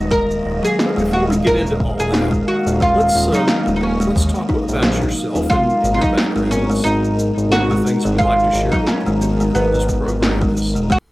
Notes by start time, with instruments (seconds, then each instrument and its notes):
Already playing: analog synth bass D#1, synth texture D#5
0.11 analog synth pad D#3 A#3 F5, kalimba G#3, oud A#4, kick, cabasa
0.31 cabasa
0.45 analog synth bass D#1
0.63 kalimba F#3, oud G#4, cabasa
0.79 snare, cabasa
0.96 analog synth bass D#1, kalimba G#3, cabasa
1.11 kalimba A#3, oud F#4
1.30 kalimba G#3, cabasa
1.47 analog synth bass D#1, oud A#4, kick, cabasa
1.66 cabasa
1.80 kick
1.99 analog synth bass D#1, oud G#4, cabasa
2.12 kalimba D#4, snare, cabasa
2.31 kalimba G#3, kick, cabasa
2.48 oud F#4
2.65 analog synth bass D#1, kalimba G#3, cabasa
2.80 kalimba G#3, oud F4, kick, cabasa
3.00 cabasa
3.15 analog synth bass D#1
3.33 kalimba F#3, oud D#4, cabasa
3.48 snare, cabasa
3.66 analog synth bass D#1, kalimba G#3, cabasa
3.76 oud D#4
3.81 kalimba A#3, oud C#4
4.00 kalimba G#3, cabasa
4.16 analog synth bass D#2, kick, cabasa
4.35 cabasa
4.49 kalimba D#4, kick
4.68 analog synth bass A#1, cabasa
4.82 kalimba F#3, snare, cabasa
5.02 kalimba D#4, kick, cabasa
5.35 analog synth bass D#1, kalimba D#4, cabasa
5.50 kalimba G#3, analog synth pad G#3 D#4 A#4, oud F4, kick, cabasa
5.70 cabasa
5.83 analog synth bass G#1, cabasa
5.94 oud F4
6.02 kalimba F#3, oud D#4, kick, cabasa
6.18 snare, cabasa
6.36 analog synth bass G#1, kalimba G#3, cabasa
6.51 kalimba B3, oud C#4, cabasa
6.70 kalimba G#3, cabasa
6.84 analog synth bass G#1, oud D#4, cabasa
7.04 cabasa
7.19 cabasa
7.37 analog synth bass G#1, cabasa
7.52 kalimba D#4, oud F#4, snare, cabasa
7.71 kalimba G#3, cabasa
7.87 cabasa
8.05 analog synth bass G#1, kalimba G#3, cabasa
8.18 kalimba G#3, oud F4, kick, cabasa
8.39 cabasa
8.53 analog synth bass G#1, cabasa
8.72 kalimba F#3, oud D#4, kick, cabasa
8.87 oud C#4, snare, cabasa
9.06 analog synth bass G#1, kalimba G#3, cabasa
9.21 kalimba B3, cabasa
9.40 kalimba G#3, cabasa
9.55 analog synth bass G#1, oud B3, cabasa
9.75 cabasa
9.89 kick, cabasa
10.07 analog synth bass G#1, cabasa
10.23 kalimba D#4, snare, cabasa
10.41 kalimba G#3, kick, cabasa
10.57 cabasa
10.75 analog synth bass D#1, kalimba G#3, cabasa
10.89 analog synth pad D#3 A#3 F5, kalimba G#3, oud F#4, kick, cabasa